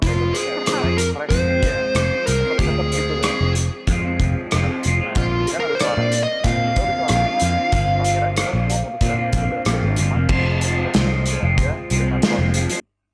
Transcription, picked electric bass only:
X:1
M:4/4
L:1/16
Q:1/4=94
K:Fdor
V:1 name="Picked electric bass" clef=bass
F,,,2 z3 F,,2 z F,,2 z2 F,,, z C,, z | D,,4- D,, F,,,2 z F,,2 F,,, z F,,, z F,,, z | B,,,2 z3 B,,2 z B,,2 z2 B,,, z F,, z | G,,,4- G,,, B,,,2 z B,,2 B,,, z B,,, A,,, G,,, F,,, |
F,,,4 C,,3 F,,,2 z C,,2 z F,,,2 z |]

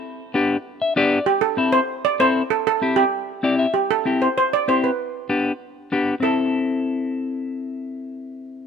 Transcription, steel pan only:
X:1
M:4/4
L:1/8
Q:1/4=194
K:Am
V:1 name="Steel pan"
z8 | G A2 c2 d c2 | A A2 G4 z | G A2 c c d c B- |
B6- B z | A8- | A8 |]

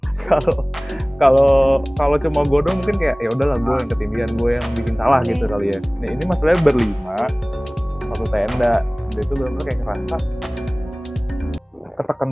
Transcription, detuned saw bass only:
X:1
M:4/4
L:1/8
Q:"Swing 16ths" 1/4=124
K:F#m
V:1 name="Detuned saw bass" clef=bass
F,,,4- F,,, B,,,3 | B,,,4- B,,, z2 D,, | C,,4- C,, ^E,,3 | A,,,4- A,,, z2 C,, |
F,,,4- F,,, B,,,3 | B,,,4- B,,, z2 D,, |]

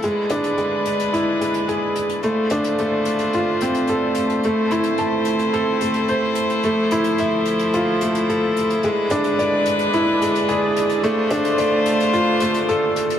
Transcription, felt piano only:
X:1
M:4/4
L:1/8
Q:1/4=109
K:Ephr
V:1 name="Felt piano"
^G, D G, z E G, ^G z | A, D A, z F C A z | A, E a z A A, c z | A, E e z F A, A z |
^G, D d z E G, ^G z | A, D d z F A, A z |]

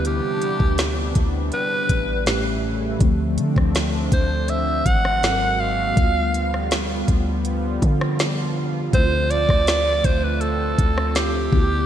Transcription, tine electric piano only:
X:1
M:4/4
L:1/8
Q:1/4=81
K:Ddor
V:1 name="Tine electric piano"
[D,B,EG]6 [A,,A,^CG]2 | [D,F,A,C]6 [^G,,^F,^B,A^A]2 | [G,B,F]8 | [D,A,CEF]6- [D,A,CEF] [D,B,E^FG] |]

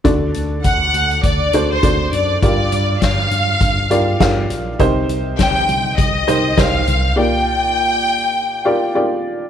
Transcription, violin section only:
X:1
M:4/4
L:1/16
Q:"Swing 16ths" 1/4=101
K:Gm
V:1 name="Violin section"
z4 ^f4 d3 c3 d2 | d4 f8 z4 | z4 g4 e4 f4 | g12 z4 |]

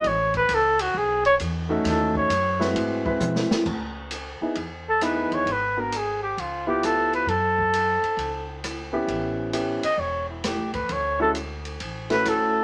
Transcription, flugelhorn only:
X:1
M:4/4
L:1/8
Q:"Swing" 1/4=133
K:C#m
V:1 name="Flugelhorn"
c B A F G c z2 | A c3 z4 | z4 z A B c | B ^A G =G ^E G =A B |
A6 z2 | z3 d c E =G B | c A z3 B A2 |]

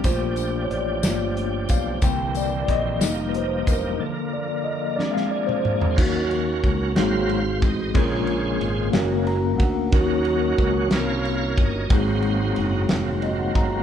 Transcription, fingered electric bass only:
X:1
M:6/8
L:1/8
Q:3/8=61
K:Bb
V:1 name="Fingered electric bass" clef=bass
B,,,2 A,,, G,,,2 _C,, | C,,2 B,,, F,,,2 =E,,, | z6 | [K:Ebdor] E,,2 D,, A,,,2 =A,,, |
B,,,2 A,,, G,,,2 =D,, | E,,2 D,, C,,2 =G,,, | A,,,2 G,,, F,,,2 =G,,, |]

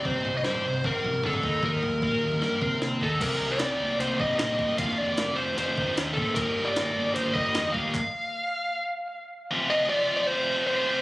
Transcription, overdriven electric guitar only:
X:1
M:4/4
L:1/8
Q:1/4=152
K:Fmix
V:1 name="Overdriven electric guitar" clef=bass
[C,G,CE]6- [C,G,CE] [E,G,B,E]- | [E,G,B,E]6- [E,G,B,E] z | C, G, C, B, E G, C, B, | F,, E, C,2 E E, C, B, |
G,, G, E, B,2 G, E, B, | z8 | z8 |]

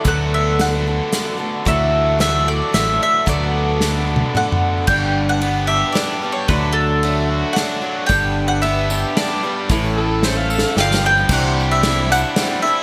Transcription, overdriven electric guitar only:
X:1
M:3/4
L:1/8
Q:1/4=112
K:Glyd
V:1 name="Overdriven electric guitar"
[D,B,DF]6 | [D,F,A,DF]6 | [D,B,DF]6 | G,,2 B, G D G, |
D,2 A, F D F, | G,,2 B, G D G, | A,,2 A, A G,, =F, | [K:Clyd] C, G, E D G, E |]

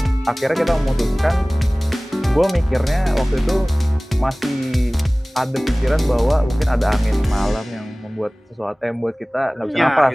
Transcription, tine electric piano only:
X:1
M:4/4
L:1/16
Q:"Swing 16ths" 1/4=96
K:Edor
V:1 name="Tine electric piano"
z3 [G,B,DF] z2 [G,B,DF] z6 [G,B,DF] [G,B,DF] z | z3 [A,CEF]3 [A,CEF] z3 [A,CEF] z4 z | z3 [B,DEG] z2 [B,DEG] z6 [B,DEG] [G,B,DF]2 | z16 |]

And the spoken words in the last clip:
akhirnya kita memutuskan gue mikirnya waktu itu masih ada pikiran bahwa mungkin ada angin malam yang membuat sesuatu yang membuat kita nggak bisa Ya, nafas.